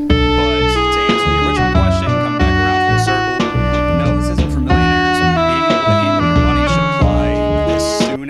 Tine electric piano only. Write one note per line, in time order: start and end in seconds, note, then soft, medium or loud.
0.09 0.68 D4 medium
0.75 1.34 E4 medium
1.41 1.70 D4 medium
1.74 2.04 C#4 medium
2.07 2.36 D4 medium
2.40 2.99 D4 medium
3.06 3.65 E4 medium
3.72 4.01 D4 medium
4.04 4.34 D4 medium
4.38 4.67 D4 medium
4.70 5.29 D4 medium
5.37 5.95 E4 medium
6.02 6.32 D4 medium
6.36 6.65 D4 medium
6.68 6.98 D3 medium
7.00 7.59 D4 medium
7.66 8.16 E4 medium